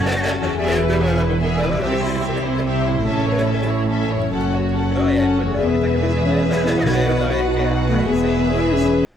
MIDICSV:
0, 0, Header, 1, 9, 480
1, 0, Start_track
1, 0, Key_signature, 4, "major"
1, 0, Tempo, 412371
1, 691, Time_signature, 6, 3, 24, 8
1, 3571, Tempo, 423131
1, 6931, Tempo, 413793
1, 10434, End_track
2, 0, Start_track
2, 0, Title_t, "Violin section"
2, 0, Program_c, 0, 48
2, 0, Note_on_c, 0, 69, 42
2, 209, Note_off_c, 0, 69, 0
2, 230, Note_on_c, 0, 69, 42
2, 453, Note_off_c, 0, 69, 0
2, 467, Note_on_c, 0, 69, 44
2, 694, Note_off_c, 0, 69, 0
2, 697, Note_on_c, 0, 76, 47
2, 916, Note_off_c, 0, 76, 0
2, 922, Note_on_c, 0, 71, 41
2, 1164, Note_on_c, 0, 76, 39
2, 1165, Note_off_c, 0, 71, 0
2, 1388, Note_on_c, 0, 71, 46
2, 1406, Note_off_c, 0, 76, 0
2, 1628, Note_on_c, 0, 76, 42
2, 1638, Note_off_c, 0, 71, 0
2, 1861, Note_off_c, 0, 76, 0
2, 1872, Note_on_c, 0, 71, 45
2, 2115, Note_on_c, 0, 76, 50
2, 2120, Note_off_c, 0, 71, 0
2, 2343, Note_off_c, 0, 76, 0
2, 2368, Note_on_c, 0, 72, 43
2, 2603, Note_on_c, 0, 76, 39
2, 2606, Note_off_c, 0, 72, 0
2, 2844, Note_off_c, 0, 76, 0
2, 2857, Note_on_c, 0, 72, 43
2, 3092, Note_off_c, 0, 72, 0
2, 3100, Note_on_c, 0, 76, 41
2, 3318, Note_off_c, 0, 76, 0
2, 3339, Note_on_c, 0, 72, 46
2, 3576, Note_off_c, 0, 72, 0
2, 3587, Note_on_c, 0, 76, 44
2, 3799, Note_off_c, 0, 76, 0
2, 3819, Note_on_c, 0, 73, 39
2, 4049, Note_off_c, 0, 73, 0
2, 4052, Note_on_c, 0, 76, 38
2, 4285, Note_off_c, 0, 76, 0
2, 4296, Note_on_c, 0, 73, 42
2, 4527, Note_off_c, 0, 73, 0
2, 4527, Note_on_c, 0, 76, 37
2, 4747, Note_off_c, 0, 76, 0
2, 4766, Note_on_c, 0, 73, 38
2, 5005, Note_off_c, 0, 73, 0
2, 5013, Note_on_c, 0, 78, 38
2, 5234, Note_off_c, 0, 78, 0
2, 5256, Note_on_c, 0, 73, 34
2, 5493, Note_off_c, 0, 73, 0
2, 5510, Note_on_c, 0, 78, 31
2, 5736, Note_on_c, 0, 73, 34
2, 5741, Note_off_c, 0, 78, 0
2, 5976, Note_off_c, 0, 73, 0
2, 5991, Note_on_c, 0, 78, 33
2, 6208, Note_off_c, 0, 78, 0
2, 6220, Note_on_c, 0, 73, 35
2, 6458, Note_off_c, 0, 73, 0
2, 6469, Note_on_c, 0, 76, 47
2, 7854, Note_off_c, 0, 76, 0
2, 7901, Note_on_c, 0, 78, 47
2, 9303, Note_off_c, 0, 78, 0
2, 9322, Note_on_c, 0, 76, 59
2, 10434, Note_off_c, 0, 76, 0
2, 10434, End_track
3, 0, Start_track
3, 0, Title_t, "Violin section"
3, 0, Program_c, 1, 48
3, 0, Note_on_c, 1, 66, 40
3, 198, Note_off_c, 1, 66, 0
3, 212, Note_on_c, 1, 66, 41
3, 436, Note_off_c, 1, 66, 0
3, 450, Note_on_c, 1, 66, 43
3, 685, Note_off_c, 1, 66, 0
3, 693, Note_on_c, 1, 68, 47
3, 914, Note_off_c, 1, 68, 0
3, 936, Note_on_c, 1, 71, 42
3, 1172, Note_off_c, 1, 71, 0
3, 1172, Note_on_c, 1, 68, 43
3, 1409, Note_on_c, 1, 71, 44
3, 1410, Note_off_c, 1, 68, 0
3, 1642, Note_on_c, 1, 68, 44
3, 1648, Note_off_c, 1, 71, 0
3, 1868, Note_off_c, 1, 68, 0
3, 1885, Note_on_c, 1, 71, 43
3, 2126, Note_off_c, 1, 71, 0
3, 2130, Note_on_c, 1, 67, 51
3, 2351, Note_off_c, 1, 67, 0
3, 2378, Note_on_c, 1, 64, 45
3, 2610, Note_on_c, 1, 67, 42
3, 2611, Note_off_c, 1, 64, 0
3, 2844, Note_on_c, 1, 64, 44
3, 2847, Note_off_c, 1, 67, 0
3, 3085, Note_off_c, 1, 64, 0
3, 3099, Note_on_c, 1, 67, 42
3, 3318, Note_off_c, 1, 67, 0
3, 3339, Note_on_c, 1, 64, 42
3, 3576, Note_off_c, 1, 64, 0
3, 3578, Note_on_c, 1, 69, 48
3, 3794, Note_off_c, 1, 69, 0
3, 3812, Note_on_c, 1, 73, 42
3, 4039, Note_on_c, 1, 69, 39
3, 4045, Note_off_c, 1, 73, 0
3, 4269, Note_on_c, 1, 73, 40
3, 4278, Note_off_c, 1, 69, 0
3, 4508, Note_on_c, 1, 69, 38
3, 4514, Note_off_c, 1, 73, 0
3, 4737, Note_off_c, 1, 69, 0
3, 4753, Note_on_c, 1, 73, 37
3, 4999, Note_off_c, 1, 73, 0
3, 4999, Note_on_c, 1, 69, 40
3, 5227, Note_off_c, 1, 69, 0
3, 5247, Note_on_c, 1, 66, 35
3, 5480, Note_on_c, 1, 69, 35
3, 5489, Note_off_c, 1, 66, 0
3, 5726, Note_off_c, 1, 69, 0
3, 5731, Note_on_c, 1, 66, 34
3, 5973, Note_off_c, 1, 66, 0
3, 5973, Note_on_c, 1, 69, 33
3, 6198, Note_off_c, 1, 69, 0
3, 6212, Note_on_c, 1, 66, 34
3, 6454, Note_off_c, 1, 66, 0
3, 6455, Note_on_c, 1, 71, 47
3, 9282, Note_off_c, 1, 71, 0
3, 9329, Note_on_c, 1, 71, 59
3, 10434, Note_off_c, 1, 71, 0
3, 10434, End_track
4, 0, Start_track
4, 0, Title_t, "Viola section"
4, 0, Program_c, 2, 48
4, 0, Note_on_c, 2, 61, 46
4, 206, Note_off_c, 2, 61, 0
4, 220, Note_on_c, 2, 61, 41
4, 442, Note_off_c, 2, 61, 0
4, 456, Note_on_c, 2, 61, 40
4, 689, Note_off_c, 2, 61, 0
4, 693, Note_on_c, 2, 59, 44
4, 914, Note_off_c, 2, 59, 0
4, 922, Note_on_c, 2, 64, 40
4, 1165, Note_off_c, 2, 64, 0
4, 1171, Note_on_c, 2, 59, 42
4, 1409, Note_off_c, 2, 59, 0
4, 1416, Note_on_c, 2, 64, 45
4, 1642, Note_on_c, 2, 59, 40
4, 1652, Note_off_c, 2, 64, 0
4, 1868, Note_off_c, 2, 59, 0
4, 1881, Note_on_c, 2, 64, 44
4, 2122, Note_on_c, 2, 60, 51
4, 2124, Note_off_c, 2, 64, 0
4, 2347, Note_off_c, 2, 60, 0
4, 2358, Note_on_c, 2, 64, 44
4, 2601, Note_off_c, 2, 64, 0
4, 2606, Note_on_c, 2, 60, 43
4, 2845, Note_off_c, 2, 60, 0
4, 2850, Note_on_c, 2, 64, 43
4, 3088, Note_off_c, 2, 64, 0
4, 3097, Note_on_c, 2, 60, 41
4, 3317, Note_off_c, 2, 60, 0
4, 3331, Note_on_c, 2, 64, 40
4, 3570, Note_on_c, 2, 61, 48
4, 3572, Note_off_c, 2, 64, 0
4, 3790, Note_off_c, 2, 61, 0
4, 3809, Note_on_c, 2, 64, 42
4, 4041, Note_on_c, 2, 61, 42
4, 4044, Note_off_c, 2, 64, 0
4, 4268, Note_on_c, 2, 64, 43
4, 4280, Note_off_c, 2, 61, 0
4, 4513, Note_off_c, 2, 64, 0
4, 4515, Note_on_c, 2, 61, 36
4, 4741, Note_off_c, 2, 61, 0
4, 4759, Note_on_c, 2, 64, 36
4, 4996, Note_on_c, 2, 61, 39
4, 5002, Note_off_c, 2, 64, 0
4, 5225, Note_off_c, 2, 61, 0
4, 5238, Note_on_c, 2, 66, 37
4, 5482, Note_on_c, 2, 61, 33
4, 5484, Note_off_c, 2, 66, 0
4, 5727, Note_off_c, 2, 61, 0
4, 5728, Note_on_c, 2, 66, 36
4, 5971, Note_off_c, 2, 66, 0
4, 5984, Note_on_c, 2, 61, 32
4, 6204, Note_off_c, 2, 61, 0
4, 6218, Note_on_c, 2, 66, 32
4, 6457, Note_off_c, 2, 66, 0
4, 6463, Note_on_c, 2, 68, 47
4, 7851, Note_off_c, 2, 68, 0
4, 7896, Note_on_c, 2, 66, 47
4, 9301, Note_off_c, 2, 66, 0
4, 9326, Note_on_c, 2, 68, 57
4, 10434, Note_off_c, 2, 68, 0
4, 10434, End_track
5, 0, Start_track
5, 0, Title_t, "French horn section"
5, 0, Program_c, 3, 60
5, 5720, Note_on_c, 3, 61, 55
5, 6175, Note_off_c, 3, 61, 0
5, 6202, Note_on_c, 3, 57, 47
5, 6444, Note_off_c, 3, 57, 0
5, 6453, Note_on_c, 3, 59, 57
5, 6917, Note_on_c, 3, 64, 65
5, 6919, Note_off_c, 3, 59, 0
5, 7028, Note_off_c, 3, 64, 0
5, 7157, Note_on_c, 3, 61, 71
5, 7400, Note_off_c, 3, 61, 0
5, 7416, Note_on_c, 3, 59, 57
5, 7653, Note_on_c, 3, 64, 64
5, 7655, Note_off_c, 3, 59, 0
5, 7889, Note_on_c, 3, 63, 69
5, 7894, Note_off_c, 3, 64, 0
5, 8371, Note_off_c, 3, 63, 0
5, 8389, Note_on_c, 3, 66, 67
5, 8615, Note_on_c, 3, 63, 69
5, 8620, Note_off_c, 3, 66, 0
5, 9084, Note_on_c, 3, 57, 66
5, 9091, Note_off_c, 3, 63, 0
5, 9306, Note_on_c, 3, 59, 65
5, 9321, Note_off_c, 3, 57, 0
5, 9795, Note_off_c, 3, 59, 0
5, 9824, Note_on_c, 3, 64, 74
5, 10048, Note_on_c, 3, 61, 78
5, 10056, Note_off_c, 3, 64, 0
5, 10434, Note_off_c, 3, 61, 0
5, 10434, End_track
6, 0, Start_track
6, 0, Title_t, "Harp"
6, 0, Program_c, 4, 46
6, 0, Note_on_c, 4, 42, 44
6, 0, Note_on_c, 4, 57, 33
6, 0, Note_on_c, 4, 61, 35
6, 0, Note_on_c, 4, 66, 36
6, 473, Note_on_c, 4, 40, 46
6, 527, Note_on_c, 4, 59, 36
6, 576, Note_on_c, 4, 64, 40
6, 604, Note_off_c, 4, 42, 0
6, 626, Note_on_c, 4, 68, 37
6, 630, Note_off_c, 4, 57, 0
6, 656, Note_off_c, 4, 61, 0
6, 683, Note_off_c, 4, 66, 0
6, 1914, Note_on_c, 4, 48, 48
6, 1965, Note_on_c, 4, 60, 38
6, 2006, Note_off_c, 4, 64, 0
6, 2020, Note_on_c, 4, 64, 40
6, 2038, Note_off_c, 4, 40, 0
6, 2065, Note_off_c, 4, 59, 0
6, 2074, Note_on_c, 4, 67, 41
6, 2115, Note_off_c, 4, 68, 0
6, 3358, Note_on_c, 4, 45, 43
6, 3410, Note_on_c, 4, 61, 37
6, 3449, Note_off_c, 4, 64, 0
6, 3463, Note_on_c, 4, 64, 39
6, 3482, Note_off_c, 4, 48, 0
6, 3508, Note_off_c, 4, 60, 0
6, 3514, Note_on_c, 4, 69, 37
6, 3562, Note_off_c, 4, 67, 0
6, 4796, Note_on_c, 4, 42, 37
6, 4838, Note_off_c, 4, 61, 0
6, 4851, Note_on_c, 4, 61, 31
6, 4898, Note_on_c, 4, 66, 31
6, 4918, Note_off_c, 4, 45, 0
6, 4936, Note_off_c, 4, 69, 0
6, 4950, Note_on_c, 4, 69, 32
6, 4969, Note_off_c, 4, 64, 0
6, 6251, Note_on_c, 4, 40, 42
6, 6303, Note_on_c, 4, 56, 32
6, 6355, Note_on_c, 4, 68, 35
6, 6371, Note_off_c, 4, 42, 0
6, 6399, Note_off_c, 4, 61, 0
6, 6404, Note_on_c, 4, 71, 35
6, 6422, Note_off_c, 4, 66, 0
6, 6448, Note_off_c, 4, 69, 0
6, 7679, Note_on_c, 4, 47, 41
6, 7733, Note_on_c, 4, 59, 35
6, 7783, Note_on_c, 4, 66, 35
6, 7808, Note_off_c, 4, 40, 0
6, 7820, Note_off_c, 4, 71, 0
6, 7834, Note_on_c, 4, 71, 34
6, 7835, Note_off_c, 4, 56, 0
6, 7862, Note_off_c, 4, 68, 0
6, 9115, Note_on_c, 4, 52, 52
6, 9153, Note_off_c, 4, 59, 0
6, 9167, Note_on_c, 4, 59, 43
6, 9221, Note_on_c, 4, 68, 41
6, 9240, Note_off_c, 4, 47, 0
6, 9259, Note_off_c, 4, 71, 0
6, 9273, Note_on_c, 4, 71, 43
6, 9292, Note_off_c, 4, 66, 0
6, 10434, Note_off_c, 4, 52, 0
6, 10434, Note_off_c, 4, 59, 0
6, 10434, Note_off_c, 4, 68, 0
6, 10434, Note_off_c, 4, 71, 0
6, 10434, End_track
7, 0, Start_track
7, 0, Title_t, "Timpani"
7, 0, Program_c, 5, 47
7, 7891, Note_on_c, 5, 47, 52
7, 8564, Note_off_c, 5, 47, 0
7, 10434, End_track
8, 0, Start_track
8, 0, Title_t, "Cello section"
8, 0, Program_c, 6, 48
8, 0, Note_on_c, 6, 42, 58
8, 580, Note_off_c, 6, 42, 0
8, 694, Note_on_c, 6, 40, 51
8, 2083, Note_off_c, 6, 40, 0
8, 2130, Note_on_c, 6, 48, 55
8, 3542, Note_off_c, 6, 48, 0
8, 3561, Note_on_c, 6, 45, 51
8, 4969, Note_off_c, 6, 45, 0
8, 5000, Note_on_c, 6, 42, 41
8, 6199, Note_off_c, 6, 42, 0
8, 6463, Note_on_c, 6, 40, 48
8, 7851, Note_off_c, 6, 40, 0
8, 7893, Note_on_c, 6, 47, 46
8, 9300, Note_off_c, 6, 47, 0
8, 9331, Note_on_c, 6, 40, 56
8, 10434, Note_off_c, 6, 40, 0
8, 10434, End_track
9, 0, Start_track
9, 0, Title_t, "Double bass section"
9, 0, Program_c, 7, 48
9, 0, Note_on_c, 7, 30, 56
9, 573, Note_off_c, 7, 30, 0
9, 685, Note_on_c, 7, 28, 51
9, 2078, Note_off_c, 7, 28, 0
9, 2135, Note_on_c, 7, 36, 52
9, 3545, Note_off_c, 7, 36, 0
9, 3565, Note_on_c, 7, 33, 52
9, 4971, Note_off_c, 7, 33, 0
9, 5003, Note_on_c, 7, 30, 44
9, 6200, Note_off_c, 7, 30, 0
9, 6465, Note_on_c, 7, 28, 47
9, 7852, Note_off_c, 7, 28, 0
9, 7897, Note_on_c, 7, 35, 47
9, 9301, Note_off_c, 7, 35, 0
9, 9327, Note_on_c, 7, 28, 56
9, 10434, Note_off_c, 7, 28, 0
9, 10434, End_track
0, 0, End_of_file